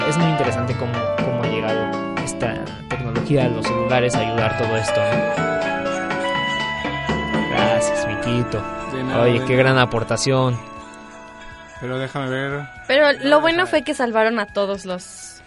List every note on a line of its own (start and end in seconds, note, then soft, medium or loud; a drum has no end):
0.00 0.68 D3 medium
0.00 0.69 A3 medium
0.00 0.69 C4 medium
0.00 0.46 D4 loud
0.00 0.20 F4 medium
0.00 0.69 F4 medium
0.00 0.22 D5 loud
0.20 0.68 D4 medium
0.20 0.46 F5 loud
0.20 high conga medium
0.20 high timbale medium
0.20 low timbale medium
0.20 maracas medium
0.44 1.14 G1 loud
0.44 0.64 C4 loud
0.44 0.92 E5 loud
0.44 high conga soft
0.44 low conga medium
0.44 high timbale loud
0.44 claves medium
0.44 maracas soft
0.63 0.70 A3 medium
0.69 1.08 A#3 medium
0.69 0.93 A4 medium
0.69 muted steel-string acoustic guitar stroke medium
0.69 high conga soft
0.69 low conga medium
0.69 maracas medium
0.94 1.42 D5 medium
0.94 1.41 D5 medium
0.94 high conga soft
0.94 high timbale medium
1.07 2.05 A3 medium
1.18 2.35 A1 medium
1.18 1.42 G3 medium
1.18 1.42 A#3 medium
1.18 1.42 D4 medium
1.18 1.41 A4 medium
1.18 high conga medium
1.18 high timbale medium
1.18 low timbale medium
1.18 claves medium
1.18 maracas medium
1.43 1.67 G3 medium
1.43 1.67 A#3 medium
1.43 1.67 D4 medium
1.43 1.67 E4 medium
1.43 1.67 A4 medium
1.43 1.92 C#5 medium
1.43 high conga medium
1.43 high timbale medium
1.43 maracas soft
1.67 2.65 E3 medium
1.67 2.65 G3 medium
1.67 2.16 C#4 medium
1.67 2.66 C#4 medium
1.67 2.66 E4 medium
1.67 high conga soft
1.67 maracas medium
1.93 2.39 C#5 medium
1.93 high conga soft
1.93 maracas medium
2.17 2.65 E4 medium
2.17 high conga medium
2.17 high timbale loud
2.17 low timbale medium
2.17 claves medium
2.17 maracas medium
2.41 2.87 D2 medium
2.41 high conga soft
2.41 high timbale medium
2.41 maracas soft
2.66 2.90 A4 medium
2.66 muted steel-string acoustic guitar stroke medium
2.66 high conga soft
2.66 maracas medium
2.90 3.13 C#2 medium
2.90 3.38 F4 medium
2.90 high conga soft
2.90 high timbale loud
2.90 claves medium
3.15 4.31 D2 medium
3.15 3.39 F3 medium
3.15 3.39 A3 medium
3.15 3.39 D4 medium
3.15 3.38 E4 medium
3.15 high conga medium
3.15 high timbale medium
3.15 low timbale medium
3.15 maracas medium
3.39 3.64 F3 medium
3.39 3.64 A3 medium
3.39 3.64 D4 medium
3.39 3.63 E4 medium
3.39 3.88 A4 medium
3.39 high conga medium
3.39 maracas soft
3.64 4.62 D3 medium
3.64 4.63 A3 medium
3.64 4.63 C4 medium
3.64 4.63 F4 medium
3.64 3.88 C5 loud
3.64 high bongo medium
3.64 high conga soft
3.64 high timbale medium
3.64 claves medium
3.64 maracas medium
3.89 4.13 F4 medium
3.89 4.15 D5 medium
3.89 high bongo soft
3.89 high conga soft
3.89 maracas medium
4.13 4.61 D4 medium
4.13 4.37 F5 loud
4.13 high bongo medium
4.13 high conga medium
4.13 high timbale medium
4.13 low timbale medium
4.13 maracas medium
4.38 5.08 G1 medium
4.38 4.85 E5 loud
4.38 high conga soft
4.38 low conga medium
4.38 high timbale loud
4.38 claves medium
4.38 maracas soft
4.62 4.87 A4 medium
4.62 muted steel-string acoustic guitar stroke medium
4.62 high bongo medium
4.62 high conga soft
4.62 maracas medium
4.87 5.35 D5 medium
4.87 5.36 D5 loud
4.87 high bongo soft
4.87 high conga soft
4.87 high timbale medium
5.11 6.28 A1 medium
5.11 5.36 G3 medium
5.11 5.36 A#3 medium
5.11 5.36 D4 soft
5.11 5.36 A4 medium
5.11 high bongo soft
5.11 low bongo medium
5.11 high conga medium
5.11 high timbale loud
5.11 low timbale medium
5.11 claves medium
5.11 maracas medium
5.37 5.60 G3 medium
5.37 5.61 A#3 medium
5.37 5.61 D4 medium
5.37 5.61 E4 medium
5.37 5.60 A4 medium
5.37 5.85 E5 loud
5.37 high bongo soft
5.37 high conga medium
5.37 high timbale medium
5.37 maracas soft
5.61 6.58 E3 medium
5.61 6.59 G3 medium
5.61 6.09 C#4 medium
5.61 6.59 C#4 medium
5.61 6.59 E4 medium
5.61 high bongo medium
5.61 high conga soft
5.61 maracas medium
5.85 6.31 C#5 medium
5.85 high bongo soft
5.85 high conga soft
5.85 maracas medium
6.10 6.58 E4 medium
6.10 high bongo medium
6.10 high conga medium
6.10 high timbale loud
6.10 low timbale medium
6.10 claves medium
6.10 maracas medium
6.35 6.81 D2 medium
6.35 high conga soft
6.35 high timbale medium
6.35 maracas soft
6.59 6.83 A4 medium
6.59 muted steel-string acoustic guitar stroke medium
6.59 high bongo medium
6.59 high conga soft
6.59 maracas medium
6.84 7.07 C#2 medium
6.84 7.32 F4 medium
6.84 high bongo soft
6.84 high conga soft
6.84 high timbale medium
6.84 claves medium
7.08 7.52 D2 medium
7.08 7.32 F3 soft
7.08 7.32 A3 medium
7.08 7.32 D4 medium
7.08 7.31 E4 medium
7.08 high bongo loud
7.08 high conga medium
7.08 low timbale medium
7.08 maracas medium
7.32 7.57 F3 medium
7.32 7.57 A3 medium
7.32 7.57 D4 medium
7.32 7.56 E4 medium
7.32 7.57 A4 medium
7.32 low bongo medium
7.32 high conga medium
7.32 low timbale loud
7.32 maracas soft
7.57 11.63 D2 medium
7.57 11.67 D3 medium
7.57 11.68 F3 medium
7.57 11.64 A3 medium
7.57 11.68 A3 medium
7.57 11.63 D4 medium
7.57 11.69 D4 medium
7.57 11.69 E4 medium
7.57 11.64 A4 medium
7.57 11.64 D5 medium
7.57 low bongo loud
7.57 low conga loud
7.57 low timbale loud
7.57 claves loud
7.57 maracas loud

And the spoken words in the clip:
Es muy interesante cómo, cómo ha llegado esta tecnología, los celulares a ayudar todo esto, ¿no? Gracias, Miquito. De nada, Oye, de qué nada. gran aportación. Pero déjame ver. Pero lo bueno fue que salvaron a todos los.